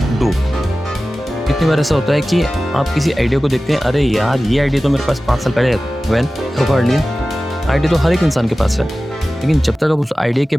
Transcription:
0.00 F1 F3 A3 C4 D#4 F4 G4 A4, kick, crash
0.20 G3 C4 D#4 A4, kick
0.32 C2 F3 A3 D#4 G4 C5, kick, hi-hat pedal, ride
0.52 C4 D#4 F4 G4 A4 D#5, snare
0.63 F2 F3 A3 A4 D5, kick, ride
0.67 C4 D#4 G4
0.84 F4 G4 A4 D#5
0.95 A2 F3 A3 D#4 G4 C5, kick, hi-hat pedal, ride
1.14 D#4 G4 C5, ride
1.18 A3
1.27 A#2 G#3 A#3 C4 D4 F4 G#4 D5, kick, ride
1.46 C4 F4 G#4 D5, kick, crash
1.58 A#2 C3 G#3 C4 D4 G#4 A#4 C5 D5, hi-hat pedal
1.78 A#3 C4 D4 F4 G#4, ride
1.90 G#2 A#2 G#3 C4 D4 F4 C5, kick, ride
2.22 G2 A#2 G#3 C4 D4 F4 G#4 D5, kick, hi-hat pedal, ride
2.42 D#4 G4 A4 C5 D#5 F5, muted upright bass stroke, kick, ride
2.54 F2 F3 A3 C4 D#4 F4 G4, kick, ride
2.86 D#2 F3 A3 D#4 G4 A4 D#5 F5, kick, hi-hat pedal, ride
3.05 snare, ride
3.18 C2 F3 A3 D#4 G4, kick
3.49 A#1 F3 A3 D#4 G4, kick, hi-hat pedal, ride
3.69 G4 A#4 C5 D5, ride
3.81 C2 C3 A#3 D#4 G4, kick, ride
4.01 kick
4.14 G1 C3 A#3 D#4 G4 A#4 C5 D#5, kick, hi-hat pedal, ride
4.25 snare
4.33 snare, ride
4.44 F1 F3 A3 D#4 G4, kick, ride
4.77 C2 F3 A3 D#4 G4, kick, hi-hat pedal, ride
4.96 A#3 C4 D4 F4 G#4 A#4 C5 D5, ride
5.09 A#1 A#2 G#3 C4 D4, kick, ride
5.29 F3 C4 D4 G#4, kick, crash
5.40 C2 A#2 G#3 C4 D4, hi-hat pedal
5.60 A#3 C4 D4 F4 G#4
5.72 D2 A#2 G#3 C4 D4 F4 C5, kick, ride
6.04 D#2 A#2 G#3 C4 D4 F4 G#4 D5, kick, hi-hat pedal, ride
6.23 ride
6.35 F2 F3 A3 C4 D#4 F4 G4 C5, kick, ride
6.55 C4 G4 A4 D5 D#5 F5, snare
6.66 G2 F3 A3 D#4, kick, hi-hat pedal, ride
6.71 G4
6.86 C4 G4 A4 D#5 G5, ride
6.90 G4 A4 D#5
6.98 A2 F3 A3 D#4 C5 F5, kick, snare, ride
7.02 G4 A4
7.19 A3 C4 D#4 F4 A4, kick
7.30 F2 F3 A3 D#4 G4, kick, hi-hat pedal, ride
7.50 ride
7.62 C2 F3 A3 C4 D#4 F4 G4 A4 D#5, kick, ride
7.83 G4 A4 D#5 F5
7.94 D2 F3 A3 D#4 F5, kick, hi-hat pedal, ride
7.98 G4
8.03 D#5
8.14 G4 A4 D5 D#5 F5, snare, ride
8.22 D#2 D#5
8.27 F3 A3 D#4 G4, kick
8.46 snare
8.58 C2 F3 A3 D#4 G4, kick, hi-hat pedal, ride
8.79 A3 C4 E4 G4 A4
8.89 A1 A2 G3 C4 E4, kick, ride
9.10 G4 A4 C5 E5
9.21 E2 A2 G3 C4 E4, kick, hi-hat pedal, ride
9.41 ride
9.53 D2 D3 F#3 C4 D#4, kick, ride
9.64 snare

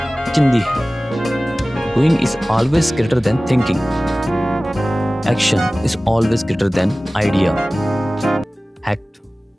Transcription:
Already playing: F1 A#3 C#4 G#4 A#4 C5 G#5
0.05 E5
0.16 C#4 G#4 C5 F5
0.25 A#3 C#4 G#4 C5, closed hi-hat
0.59 open hi-hat
0.65 C4 F4 G#4 D#5
0.75 A#1 A#3 C#4 G#4 C5, open hi-hat
0.79 G#3 C4 F4 C#5
1.10 G#3 A#3 C4 C#4 F4 C5
1.25 A#3 C#4 G#4 C5, closed hi-hat
1.29 G#3 C#4 F4 C5
1.58 B1, kick, ride
1.63 G#3 C#4 F4 A#4
1.74 F1 A#3 C#4 G#4 A#4 C5 C#5 G#5
2.09 snare
2.24 A#3 C#4 G#4 C5, high tom
2.41 snare
2.57 snare
2.74 D#2 D#3 F#3 A#3 C#4 D#4 F4, kick, crash
3.23 D#3 F#3 C#4 F4, closed hi-hat
3.28 F3 F#3 A#3 C#4
3.58 F#4 C#5 D#5 F5
3.73 A#1 D#3 F#3 A#3 C#4 D#4 F4, open hi-hat
3.90 snare
4.06 snare
4.22 G1 D#3 F#3 A#3 C#4 F4, closed hi-hat
4.27 F#3 C#4 F4
4.60 F3 F#3 A#3 C#4
4.73 G#1 G#2 D#3 F#3 G#3 C4 D#4, open hi-hat
5.23 G#2 D#3 F#3 G#3 C4 D#4, closed hi-hat
5.56 G#4 C5 D#5 F#5, open hi-hat
5.72 D#2 G#2 F#3 C4, open hi-hat
5.77 D#4
6.07 kick
6.21 G#2 F#3 C4 D#4, closed hi-hat
6.57 D#2
6.72 C#2 C#3 F3 C4, open hi-hat
6.76 D#4
6.89 snare
7.05 snare
7.21 C#3 F3 C4 D#4, closed hi-hat
7.26 D#3 F3 G#3 C#4
7.56 C5 C#5 D#5 F5, muted upright bass stroke
7.71 G#1 C#3 F3 G#3 C4 D#4, open hi-hat
7.75 F3
8.20 C#3 F3 G#3 C4 C#4 D#4 F4, closed hi-hat
8.24 F4

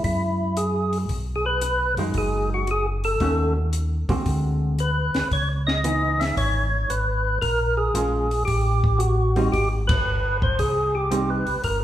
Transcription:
0.04 F#2 E4, kick, open hi-hat
0.57 G#4, closed hi-hat
0.93 open hi-hat
1.09 B1, kick, open hi-hat
1.36 G#4
1.46 B4
1.61 closed hi-hat
1.97 F#2 F#3 G#3 D#4, open hi-hat
2.14 F#1 G#4, kick, open hi-hat
2.54 F#4
2.67 G#4, closed hi-hat
3.04 A4, open hi-hat
3.20 D#2 D#3 A3 C#4 F#4, kick, open hi-hat
3.73 closed hi-hat
4.09 D#2 D3 G#3 C4 F#4, kick, open hi-hat
4.26 D2, kick, open hi-hat
4.79 B4, closed hi-hat
5.14 D2, snare, open hi-hat
5.31 C#2 C#5, kick, open hi-hat
5.67 D#5, snare
5.84 E3 B3 D#4, closed hi-hat
6.20 E5, snare, open hi-hat
6.37 G#1 C#5, kick, open hi-hat
6.89 G#1 B4, closed hi-hat
7.42 A#1 A#4, kick, open hi-hat
7.77 G#4
7.94 A#1 F3 G#3 C#4, closed hi-hat
8.31 open hi-hat
8.45 A1 G4, kick, open hi-hat
8.84 kick
8.98 F#4, closed hi-hat
9.36 G3 C4 D#4, open hi-hat
9.52 G#1 G4, kick, open hi-hat
9.87 B4, kick, ride
10.06 G1
10.42 C5, kick
10.59 C2 G#4, kick, open hi-hat
10.95 G4
11.11 G3 C4 D#4, closed hi-hat
11.30 B4
11.47 C2, open hi-hat
11.64 G1 A#4, kick, open hi-hat

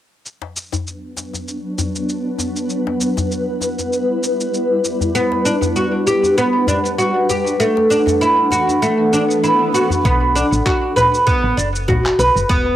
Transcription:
0.26 F#3 B3 D4 B4, shaker
0.42 djembe slap
0.56 shaker
0.72 djembe slap, djembe bass, shaker
0.87 shaker
1.17 djembe slap, shaker
1.33 djembe tone, shaker
1.48 shaker
1.78 djembe slap, djembe bass, shaker
1.96 shaker
2.09 shaker
2.39 djembe slap, djembe tone, shaker
2.56 shaker
2.70 G3 E4, shaker
2.87 djembe slap
3.01 djembe tone, shaker
3.17 djembe slap, djembe bass, shaker
3.31 shaker
3.61 djembe slap, djembe tone, shaker
3.79 djembe tone, shaker
3.93 shaker
4.23 shaker
4.40 shaker
4.54 shaker
4.84 djembe slap, shaker
5.01 djembe bass, shaker
5.15 B3 D4 F#5, shaker
5.32 djembe slap
5.45 D4, shaker
5.62 djembe slap, djembe bass, shaker
5.76 F#4, shaker
6.07 G4, djembe slap, shaker
6.23 djembe tone, shaker
6.38 B3, shaker
6.67 D4, djembe slap, djembe bass, shaker
6.86 shaker
6.98 F#4, shaker
7.29 G4, djembe slap, djembe tone, shaker
7.47 shaker
7.60 E3 A3 A4, shaker
7.77 djembe slap
7.89 D4, djembe tone, shaker
8.07 djembe slap, djembe bass, shaker
8.21 E4, shaker
8.51 F#4, djembe slap, djembe tone, shaker
8.68 djembe tone, shaker
8.82 A3, swell, shaker
9.13 D4, shaker
9.31 shaker
9.44 E4, shaker
9.73 F#4, djembe slap, shaker
9.90 djembe bass, shaker
10.05 B1 B3, kick, shaker
10.35 D4, shaker
10.52 A1, shaker
10.66 F#4, kick, clap, shaker
10.96 B4, low conga, shaker
11.14 shaker
11.27 B3, kick, shaker
11.44 A1
11.57 F#1 D4, shaker
11.75 shaker
11.88 F#4, kick, low conga, shaker
12.06 clap
12.19 B1 B4, shaker
12.36 F#1, shaker
12.49 E1 B3, kick, shaker

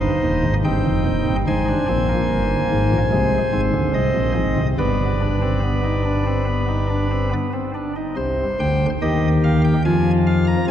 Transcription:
Already playing: D#4 C5 D#5
0.24 D#1 D#2
0.44 G#1 G#2
0.64 G1 G2 C4 D#4 G5
0.85 F1 F2
1.06 D#1 D#2
1.27 G1 G2
1.47 G#1 G#2 D#4 C5 G#5
1.68 D4
1.88 A#1 A#2 C4
2.09 A#3
2.30 G1 G2
2.71 G#1 G#2
2.92 A#1 A#2
3.12 C2 C3 G#3
3.53 G#1 G#2 C4
3.73 D2 D3
3.94 C2 C3 D#5
4.15 A#1 A#2
4.36 G#1 G#2
4.57 C2 C3
4.78 G1 G2 B3 B4 D5
5.21 D4
5.42 C4
5.63 B3
5.84 D#4
6.05 D4
6.26 C4
6.47 B3
6.68 D#4
6.90 D4
7.11 C4
7.31 B3
7.53 C4
7.74 D4
7.96 D#4
8.17 C2 C3 C5
8.60 D2 D3 G5
9.02 D#2 D#3 G4 D#5
9.44 F5
9.64 G5
9.85 F2 F3 F4 G#5
10.27 F5
10.47 A#5

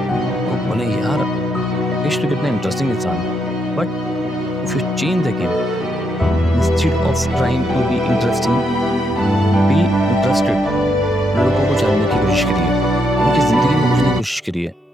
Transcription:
Already playing: C2 G2 C3 D#3 G3 D4 D#4 G4 C5 G5
0.09 B1 B2 B3 D#4 F#4 D#5 F#5
0.28 F#3 D#4 B4 F#5
0.34 F#3
0.46 F#2 B3 E4 F#4 D#5
0.59 D#4
0.64 F#3 D#4 B4 F#5
0.81 B3 D#4 F#4 B4 D#5
0.99 F#3 D#4 B4 F#5
1.06 D#4
1.16 F#2 B3 F#4 D#5 B5
1.35 F#3 D#4 B4 F#5
1.54 B1 B2 B3 F#4 D#5 D#6
1.72 F#3 D#4 B4 F#5
1.80 D#4
1.90 B3 D#4 F#4 D#5
2.09 F#3 D#4 B4 F#5
2.29 B3 F#4 G4 B4 D#5
2.48 F#3 D#4 B4 F#5
2.55 D#4
2.67 F#2 B3 F#4 D#5
2.87 F#3 D#4 B4 F#5
3.06 B1 B2 B3 D#4 F#4 D#5 F#5
3.27 F#3 D#4 B4 F#5
3.35 D#4
3.46 B3 D#4 F#4 D#5
3.65 F#3 D#4 B4 F#5
3.70 D#4
3.85 B3 D#4 F#4 B4 D#5
4.05 F#3 D#4 B4 F#5
4.13 D#4
4.25 F#2 B3 F#4 D#5
4.43 F#3 D#4 B4 F#5
4.64 B1 B2 B3 F#4 D#5
4.83 F#3 D#4 B4 F#5
4.91 D#4
5.02 B3 D#4 F#4 D#5
5.22 F#3 D#4 B4 F#5
5.40 D#3 B3 F#4 A4 B4 D#5
5.60 F#3 D#4 B4 F#5
5.68 D#4
5.79 F#2 B3 F#4 G4 D#5
5.99 F#3 D#4 B4 F#5
6.18 E1 E2 E3 E4 G4 B4 E5
6.39 E4
6.58 G3 G4 B4 E5
6.95 G3 G4 B4 E5 E6
7.15 B5
7.31 F#3 E4 G4 B4 D5 E5 F#5
7.52 E5
7.69 B2 G3 G4 B4 E5 G5
7.89 G3
8.06 G3 G4 A4 B4 E5
8.43 G3 B3 E4 G4 B4 E5 G5 B5 E6
8.63 B5
8.81 G3 G4 B4 E5
9.00 E5
9.16 G1 G2 A3 D4 E4 B4 D5 F#5 A5
9.37 D4
9.54 G3 D4 B4 D5 E5 G5
9.72 D5
9.91 D4 B4 D5 D6
10.10 B5
10.28 D4 B4 D5
10.65 D2 D3 D4 B4 D5
10.83 D4
11.01 D4 A4 B4 D5
11.20 D5
11.37 E3 D4 G4 B4 C5 D5 E5 D6
11.57 B5
11.73 D4 G4 B4 D5
11.94 B4
12.09 B1 B2 F#3 D4 F#4 B4 D5 F#5
12.28 D4
12.47 D4 F#4 B4 D5
12.81 D4 E4 F#4 B4 D5 D6
13.18 A3 D4 F#4 B4 D5 F#5 A5
13.22 D4
13.53 F#2 B3 D4 F#4 B4 F#5 B5
13.72 D4
13.89 G3 D4 F#4 B4 D5
14.08 D5

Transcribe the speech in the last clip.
लोग बोले, यार राकेश तो कितना इंटरेस्टिंग इंसान है. But if you change the game instead of trying to be interesting be interested लोगों को जानने की कोशिश करिए। उनकी ज़िंदगी में घुसने की कोशिश करिए